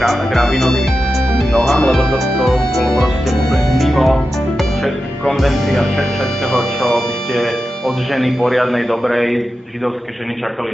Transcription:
Already playing: G1 D3 G3 A#3 F4 D5
0.08 D4, shaker
0.21 E4 G5
0.34 C2 C3 A#3 E4 A5, kick
0.48 G4
0.61 E4 G4, shaker
0.74 D4 G4
0.87 C4 G5, kick
1.01 G5
1.14 C4, shaker
1.28 A#3 G4
1.41 D4 G4 A5, kick
1.55 G4
1.67 E4, shaker
1.81 F4 G5
1.94 E4 G5, kick
2.08 G4
2.21 D4 G4, shaker
2.34 E4 G4
2.47 D2 D3 F#3 A3 F#4 F#5, kick
2.61 F#5
2.74 E4, shaker
2.87 D4 F#4
3.00 C4 F#4 E5, kick
3.13 F#4
3.27 C4 F#5, shaker
3.40 A#3 F#5
3.53 D4, kick
3.67 F#4
3.80 E4, shaker
3.93 F#4 A4
4.06 E4, kick
4.20 F#4
4.33 D4, shaker
4.46 E4 F#4
4.58 G1 D3 G3 A#3 F4 G4 D5, kick, snare
4.64 A#3
4.68 D4 G4
5.39 G1 G3 G4 D5, kick, crash
5.43 A#3
5.47 D4 G4

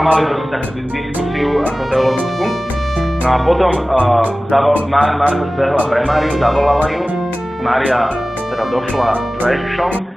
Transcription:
Already playing: D2 A4
0.11 A3 A4 A5, high bongo, maracas
0.37 C4 C5 C6
0.62 G1, high bongo, low bongo, claves, maracas
0.89 A#3 A#4 A#5, high bongo, maracas
1.14 F3 F4 F5, high bongo, maracas
1.19 G4
1.66 A#3 A#4 A#5, high bongo, claves, maracas
1.92 A#1 D5, maracas
2.18 F3 F4 F5, high bongo, maracas
2.44 A#3 A#4 A#5, claves
2.69 C2 D5, high bongo, low bongo, maracas
2.96 E3 E4 E5, maracas
3.21 A#4, high bongo, claves, maracas
3.47 G3 G4 G5, high bongo
3.73 high bongo, maracas
3.98 G2 E4 E5 E6, high bongo, claves, maracas
4.24 G3 G4 G5, high bongo, maracas
4.50 A#3 A#4 A#5, high bongo
4.76 F2, high bongo, claves, maracas
5.01 A3 A4 A5, low bongo, maracas
5.27 F3 F4 F5, high bongo, maracas
5.79 A3 A4 A5, high bongo, claves, maracas
6.04 C2 C5, maracas
6.30 F3 F4 F5, high bongo, maracas
6.56 A3 A4 A5, claves
6.82 D2 C5, high bongo, low bongo, maracas
7.08 F3 F4 C5 F5, maracas
7.33 A4, high bongo, claves, maracas
7.59 A3 A4 A5, high bongo
7.85 C5, high bongo, maracas
8.10 A1 F4 D5 F5 F6, high bongo, claves, maracas
8.36 A3 A4 A5, high bongo, maracas
8.63 C4 C5 C6
8.88 G1 D5, high bongo, low bongo, claves, maracas
9.14 A#3 A#4 D5 A#5, high bongo, maracas
9.40 F3 F4 G4 F5, high bongo, maracas
9.91 A#3 A#4 A#5, high bongo, claves, maracas

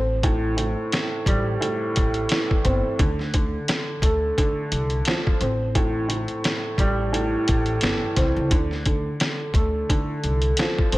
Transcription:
Already playing: A1 C4
0.23 A2, kick, closed hi-hat
0.57 A2, closed hi-hat
0.92 snare, closed hi-hat
1.26 A1 G3, kick, closed hi-hat
1.61 A2, closed hi-hat
1.96 A1, kick, closed hi-hat
2.14 closed hi-hat
2.29 E3, snare, closed hi-hat
2.51 kick
2.65 G1 C4, kick, closed hi-hat
2.99 D2 D3, kick, closed hi-hat
3.19 snare
3.34 D3, kick, closed hi-hat
3.68 snare, closed hi-hat
4.02 D2 A3, kick, closed hi-hat
4.38 D3, kick, closed hi-hat
4.72 C2, closed hi-hat
4.90 closed hi-hat
5.05 F3, snare, closed hi-hat
5.27 kick
5.41 A1 C4, closed hi-hat
5.75 A2, kick, closed hi-hat
6.08 A2, closed hi-hat
6.28 closed hi-hat
6.44 snare, closed hi-hat
6.78 A1 G3, kick, closed hi-hat
7.12 A2, closed hi-hat
7.48 A1, kick, closed hi-hat
7.66 closed hi-hat
7.81 G1 E3, snare, closed hi-hat
8.16 C2 C4, kick, snare, closed hi-hat
8.36 C#2
8.51 D2 D3, kick, closed hi-hat
8.71 snare
8.86 D3, kick, closed hi-hat
9.20 snare, closed hi-hat
9.54 D2 A3, kick, closed hi-hat
9.90 D3, kick, closed hi-hat
10.24 C2, closed hi-hat
10.42 closed hi-hat
10.57 F3, snare, closed hi-hat
10.79 kick
10.92 A1 C4, closed hi-hat

